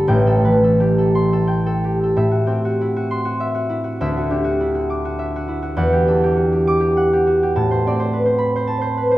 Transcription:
<<
  \new Staff \with { instrumentName = "Harp" } { \time 3/4 \key a \dorian \tempo 4 = 101 << { r4. c'''4.~ | c'''4. c'''4. | r4. d'''4.~ | d'''4. d'''4. |
r4. b''4. | } \\ { <a' g''>16 a'16 b'16 a'16 g'16 a'8 a'16 g''16 a'16 g'16 a'16 | e''16 fis'16 g'16 fis'16 e'16 fis'8 fis'16 e''16 fis'16 e'16 fis'16 | e''16 fis'16 g'16 fis'16 e'16 fis'8 fis'16 e''16 fis'16 e'16 fis'16 | fis''16 g'16 a'16 g'16 fis'16 g'8 g'16 fis''16 g'16 fis'16 g'16 |
a''16 c''16 d''16 c''16 b'16 c''8 c''16 a''16 c''16 b'16 c''16 | } >> }
  \new Staff \with { instrumentName = "Harp" } { \clef bass \time 3/4 \key a \dorian <a,, a, a>8 e8 a2 | a,8 c'2~ c'8 | d,8 d'2~ d'8 | e,8 d'2~ d'8 |
a,8 c'2~ c'8 | }
>>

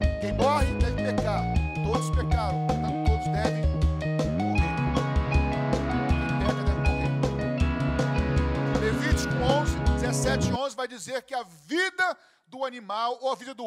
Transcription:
<<
  \new Staff \with { instrumentName = "Lead electric guitar" } { \time 4/4 \key cis \dorian \tempo 4 = 159 dis''4 cis''8 b'4 dis''4 fis''8 | gis''4 cis'''4 fis''2 | fis''4 dis''8 cis''4 dis''4 fis''8 | gis''4 cis'''4 gis''8 e''4 fis''8 |
gis''4 cis'''4 gis''8 b'4 dis''8 | e''4. b'2~ b'8~ | b'2. r4 | }
  \new Staff \with { instrumentName = "Clean electric guitar" } { \time 4/4 \key cis \dorian r1 | r1 | r1 | e8 b8 gis'8 cis'8 b8 cis'8 gis'8 b8 |
e8 b8 gis'8 cis'8 b8 cis'8 gis'8 b8 | e8 b8 gis'8 cis'8 b8 cis'8 gis'8 b8 | e8 b8 gis'8 cis'8 b8 cis'8 gis'8 b8 | }
  \new Staff \with { instrumentName = "Overdriven electric guitar" } { \clef bass \time 4/4 \key cis \dorian r1 | r1 | r1 | <cis e gis cis'>1~ |
<cis e gis cis'>1 | <cis e gis cis'>1~ | <cis e gis cis'>1 | }
  \new Staff \with { instrumentName = "Fingered electric bass" } { \clef bass \time 4/4 \key cis \dorian gis,,16 r16 gis,16 gis,,16 gis,8 gis,,16 gis,16 gis,,8 gis,8 gis,,8 ais,,8 | dis,16 r16 dis16 dis,16 dis8 dis,16 dis16 dis,8 dis8 dis,8 dis8 | dis,16 r16 dis16 dis,16 dis8 dis,16 dis16 dis,8 dis8 dis,8 gis,8 | cis,16 r16 cis16 cis,16 cis8 cis,16 cis16 cis,8 cis8 cis,8 cis8 |
cis,16 r16 cis16 cis,16 cis8 cis,16 cis16 cis,8 cis8 cis,8 cis8 | cis,16 r16 cis16 cis,16 cis8 cis,16 cis16 cis,8 cis8 cis,8 cis8 | cis,16 r16 cis16 cis,16 cis8 cis,16 cis16 cis,8 cis8 cis,8 fis,8 | }
  \new DrumStaff \with { instrumentName = "Drums" } \drummode { \time 4/4 <bd cymr>8 cymr8 <cymr sn>8 <bd cymr>8 <bd cymr>8 cymr8 <cymr sn>8 cymr8 | <bd cymr>8 cymr8 <cymr sn>8 <bd cymr>8 <bd cymr>8 cymr8 <cymr sn>8 cymr8 | <bd cymr>8 cymr8 <cymr sn>8 <bd cymr>8 <bd cymr>8 cymr8 <cymr sn>8 cymr8 | <bd cymr>8 cymr8 <cymr sn>8 <bd cymr>8 <bd cymr>8 cymr8 <cymr sn>8 cymr8 |
<bd cymr>8 cymr8 <cymr sn>8 <bd cymr>8 <bd cymr>8 cymr8 <cymr sn>8 cymr8 | <bd cymr>8 cymr8 <cymr sn>8 <bd cymr>8 <bd cymr>8 cymr16 sn16 <cymr sn>8 cymr8 | <bd cymr>8 cymr8 <cymr sn>8 <bd cymr>8 <bd cymr>8 cymr8 sn8 tomfh8 | }
>>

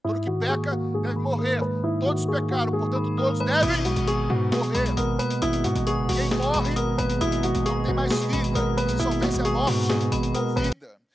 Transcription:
<<
  \new Staff \with { instrumentName = "Synth bell" } { \time 4/4 \key gis \minor \tempo 4 = 134 dis'''4 cis'''4. b''8 dis'''8 b''8 | dis'''4 cis'''4. b''8 dis'''8 b''8 | dis'''4 cis'''4. b''8 dis'''8 b''8 | dis'''4 cis'''4. b''8 dis'''8 b''8 |
dis'''4 cis'''4. b''8 dis'''8 b''8 | dis'''4 cis'''4. b''8 dis'''8 b''8 | }
  \new Staff \with { instrumentName = "Ambient pad" } { \time 4/4 \key gis \minor r1 | r1 | <gis' dis'' ais'' b''>1~ | <gis' dis'' ais'' b''>1~ |
<gis' dis'' ais'' b''>1~ | <gis' dis'' ais'' b''>1 | }
  \new Staff \with { instrumentName = "Grand piano" } { \time 4/4 \key gis \minor e'8 fis'8 gis'8 fis'8 gis'4 ais'8 b'8 | e'8 fis'8 gis'8 fis'8 gis'4 ais'8 b'8 | e'8 fis'8 gis'8 fis'8 gis'4 ais'8 b'8 | e'8 fis'8 gis'8 fis'8 gis'4 ais'8 b'8 |
e'8 fis'8 gis'8 fis'8 gis'4 ais'8 b'8 | e'8 fis'8 gis'8 fis'8 gis'4 ais'8 b'8 | }
  \new Staff \with { instrumentName = "Tine electric piano" } { \clef bass \time 4/4 \key gis \minor gis,8 dis8 ais8 ais8 gis,8 dis8 ais8 gis8 | gis,8 dis8 ais8 ais8 gis,8 dis8 ais8 gis8 | b,8 gis8 b8 b8 b,8 gis8 b8 ais8 | b,8 gis8 b8 b8 b,8 gis8 b8 ais8 |
b,8 gis8 b8 b8 b,8 gis8 b8 ais8 | b,8 gis8 b8 b8 b,8 gis8 b8 ais8 | }
  \new Staff \with { instrumentName = "808-style bass" } { \clef bass \time 4/4 \key gis \minor r1 | r1 | gis,,8 b,,16 gis,,8. gis,8 r8 b,,8 gis,,8 r8 | gis,,8 gis,16 gis,,8 fis,,16 gis,,4 gis,,4 gis,,8 |
gis,,8. gis,,8. gis,,8 r8 gis,,8 gis,,8. b,,16 | gis,,8. gis,,8. gis,4 gis,,8 r8 gis,,8 | }
  \new DrumStaff \with { instrumentName = "Drums" } \drummode { \time 4/4 r4 r4 r4 r4 | r4 r4 r4 r4 | <cymc hh>16 hh16 hh16 hh16 hh4 <hh sn>16 hh16 hh16 hh16 hh8 hh16 hh16 | hh16 hh16 hh16 hh16 hh8 hho8 <hh sn>16 hh16 hh16 hh16 hh8 hh16 hh16 |
hh16 hh16 hh16 hh16 hh4 <hh sn>16 hh16 hh16 hh16 hh8 hh16 hh16 | hh16 hh16 <hh sn>16 hh16 hh8 hho8 <hh sn>16 hh16 hh16 hh16 \tuplet 3/2 { hh16 r16 r16 hh16 hh16 r16 } | }
>>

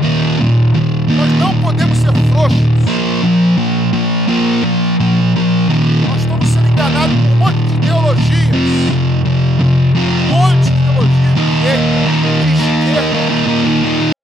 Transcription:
\new Staff \with { instrumentName = "Distorted electric guitar" } { \clef bass \time 4/4 \key bes \major \tempo 4 = 85 <ees, bes, ees>8 <ees, bes,>8 <ees, bes,>8 <ees, bes, ees>8 <ees, bes,>8 <ees, bes,>8 <ees, bes,>8 <ees, bes,>8 | <bes, f bes>8 <bes, f>8 <bes, f>8 <bes, f>8 <bes, f bes>8 <bes, f>8 <bes, f>8 <bes, f>8 | <ees, bes, ees>8 <ees, bes,>8 <ees, bes,>8 <ees, bes, ees>8 <ees, bes,>8 <ees, bes,>8 <ees, bes,>8 <ees, bes,>8 | <f, c f>8 <f, c>8 <f, c>8 <f, c>8 <f, c f>8 <f, c>8 <f, c>8 <f, c>8 |
<ees, bes, ees bes ees'>8 <bes, ees bes ees'>8 <ees, bes, ees bes ees'>16 <ees bes ees'>8 <ees bes ees'>8 <ees bes ees'>16 <bes, ees bes ees'>16 <ees bes ees'>16 <ees, bes, ees bes ees'>16 <ees bes ees'>16 <bes, ees bes ees'>8 | }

